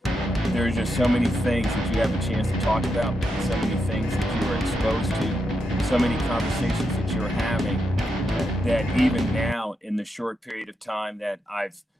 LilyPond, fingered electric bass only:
\new Staff \with { instrumentName = "Fingered electric bass" } { \clef bass \time 4/4 \tempo 4 = 151 b,,,16 c,,16 b,,,16 a,,16 b,,,16 b,,,8 b,,,8 b,,,16 g,,16 b,,,16 b,,,16 b,,,16 b,,,8 | b,,,16 c,,16 b,,,16 a,,16 b,,,16 b,,,8 b,,,8 b,,,16 g,,16 b,,,16 b,,,16 b,,,16 b,,,8 | b,,,16 c,,16 b,,,16 a,,16 b,,,16 b,,,8 b,,,8 b,,,16 g,,16 dis,,8. fis,,16 c,,16 | b,,,16 c,,16 b,,,16 a,,16 b,,,16 b,,,8 b,,,8 b,,,16 g,,16 dis,,8. fis,,16 c,,16 |
b,,,16 c,,16 b,,,16 a,,16 b,,,16 b,,,8 b,,,8 b,,,16 g,,16 b,,,16 b,,,16 b,,,16 b,,,8 | b,,,16 c,,16 b,,,16 a,,16 b,,,16 b,,,8 b,,,8 b,,,16 g,,16 b,,,16 b,,,16 b,,,16 b,,,8 | }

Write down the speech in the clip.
uh, there's just so many things that you have a chance to talk about, so many things that you are exposed to, so many conversations that you're having uh, that even now in the short period of time that I've